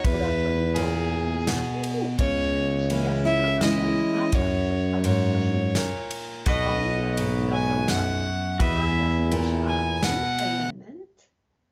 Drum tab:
RD |x-x-xx|x-x-x-|x-x-xx|x-x-x-|
SD |----o-|----o-|----o-|----o-|
BD |o-----|o-----|o-----|o-----|

RD |x-x-xx|
SD |----o-|
BD |o-----|